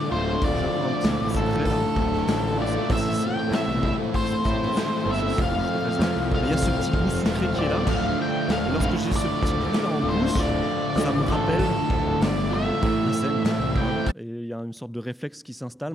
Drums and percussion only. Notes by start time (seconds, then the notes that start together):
0.41 kick, open hi-hat
1.03 snare, open hi-hat
1.35 kick
1.65 kick, open hi-hat
1.96 kick
2.13 snare
2.27 snare, open hi-hat
2.90 kick, open hi-hat
3.52 snare, open hi-hat
3.83 kick
4.14 kick, open hi-hat
4.45 kick
4.62 snare
4.76 snare, open hi-hat
5.38 kick, open hi-hat
6.00 snare, open hi-hat
6.32 kick
6.63 kick, open hi-hat
6.93 kick
7.25 snare, open hi-hat
7.87 kick, crash
8.49 snare, open hi-hat
8.80 kick
9.12 kick, open hi-hat
9.43 kick
9.59 snare
9.73 snare, open hi-hat
10.35 kick, open hi-hat
10.97 snare, open hi-hat
11.28 kick
11.59 kick, open hi-hat
11.90 kick
12.21 snare, open hi-hat
12.83 kick, open hi-hat
13.45 snare, open hi-hat
13.76 kick
14.06 kick, open hi-hat